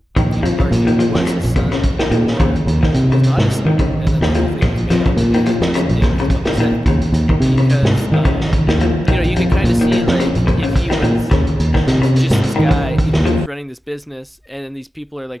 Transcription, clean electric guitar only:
0.16 0.36 D#3 medium
0.43 0.54 F3 medium
0.59 0.79 C#3 medium
0.87 0.96 D#3 medium
0.99 1.19 F3 medium
1.27 muted clean electric guitar stroke medium
1.56 1.67 C3 medium
1.72 1.91 C#3 medium
2.00 2.08 D#3 medium
2.11 2.31 D#3 medium
2.41 2.60 C#3 medium
2.83 3.02 D#3 medium
3.12 3.31 C#3 medium
3.67 3.75 D#3 medium
3.80 3.99 C#3 medium
4.23 4.32 D#3 medium
4.35 4.55 F3 medium
4.62 muted clean electric guitar stroke medium
4.90 5.01 F3 medium
5.06 5.26 C#3 medium
5.34 5.43 D#3 medium
5.47 5.66 F3 medium
5.75 5.95 C#3 medium
6.04 6.14 C3 medium
6.20 6.39 C#3 medium
6.47 6.55 D#3 medium
6.60 6.79 D#3 medium
6.88 7.07 C#3 medium
7.30 7.49 D#3 medium
7.58 7.77 C#3 medium
8.14 8.22 D#3 medium
8.25 8.45 C#3 medium
8.69 8.77 D#3 medium
8.81 9.01 F3 medium
9.08 9.28 D#3 medium
9.37 9.47 F3 medium
9.52 9.71 C#3 medium
9.81 9.89 D#3 medium
9.92 10.12 F3 medium
10.20 10.39 C#3 medium
10.47 10.58 C3 medium
10.63 10.82 C#3 medium
10.90 10.99 D#3 medium
11.03 11.22 D#3 medium
11.31 11.51 C#3 medium
11.74 11.94 D#3 medium
12.02 12.21 C#3 medium
12.56 12.65 D#3 medium
12.69 12.89 C#3 medium
13.25 13.45 F3 medium

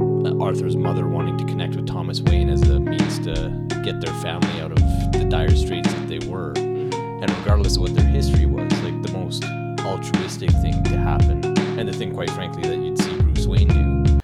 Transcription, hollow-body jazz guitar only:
0.01 0.80 F#4 medium
0.85 1.16 G#4 medium
1.20 1.75 G#4 medium
2.27 2.82 F4 medium
2.87 3.66 D#4 medium
3.71 4.03 F4 medium
4.07 4.61 G#4 medium
5.14 5.68 F#4 medium
5.72 6.52 F4 medium
6.56 6.88 F#4 medium
6.92 7.46 A#4 medium
7.99 8.54 F4 medium
8.58 9.43 D#4 medium
9.43 9.74 F4 medium
9.78 10.33 G#4 medium
10.85 11.40 F4 medium
11.43 12.23 F#4 medium
12.28 12.59 G#4 medium
12.63 13.18 F#4 medium
13.70 14.20 F4 loud

